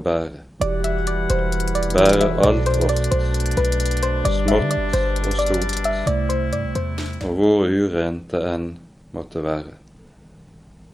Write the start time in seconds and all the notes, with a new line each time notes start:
0.60 E1 E3 G3 E4 F#4 D5 F#5, closed hi-hat
0.64 G4
0.84 E5, closed hi-hat
1.07 D5, closed hi-hat
1.30 E1 C5, closed hi-hat
1.52 closed hi-hat
1.60 closed hi-hat
1.68 closed hi-hat
1.75 D5, closed hi-hat
1.83 closed hi-hat
1.90 closed hi-hat
1.97 E3 E4 F#4 A4, closed hi-hat
2.05 closed hi-hat
2.09 closed hi-hat
2.13 closed hi-hat
2.21 E5, closed hi-hat
2.42 B1 B2 A3 D4 F#4 A4 D5, closed hi-hat
2.66 C5, closed hi-hat
2.74 closed hi-hat
2.81 closed hi-hat
2.89 D5, closed hi-hat
2.96 closed hi-hat
3.04 closed hi-hat
3.11 B1 C5, closed hi-hat
3.34 closed hi-hat
3.40 closed hi-hat
3.46 closed hi-hat
3.51 closed hi-hat
3.57 B1 B4, closed hi-hat
3.65 closed hi-hat
3.72 closed hi-hat
3.80 closed hi-hat
3.85 closed hi-hat
3.91 closed hi-hat
3.97 closed hi-hat
4.03 C5, closed hi-hat
4.24 G1 G3 G4 D5, closed hi-hat
4.48 E5, closed hi-hat
4.59 D3
4.71 D5, closed hi-hat
4.76 G1
4.93 G1 C5, closed hi-hat
5.16 closed hi-hat
5.24 closed hi-hat
5.31 closed hi-hat
5.39 D5, closed hi-hat
5.46 closed hi-hat
5.54 closed hi-hat
5.62 closed hi-hat
5.69 closed hi-hat
5.73 closed hi-hat
5.77 closed hi-hat
5.84 E5, closed hi-hat
6.05 C2 C3 A3 E4 C5 D5, closed hi-hat
6.29 C5, closed hi-hat
6.53 G2 D5, closed hi-hat
6.64 C2
6.75 E2 C5, closed hi-hat
6.98 snare, closed hi-hat
7.06 closed hi-hat
7.13 closed hi-hat
7.21 C2 D5, snare, closed hi-hat
7.43 E5, closed hi-hat
7.51 closed hi-hat
7.59 closed hi-hat
7.66 closed hi-hat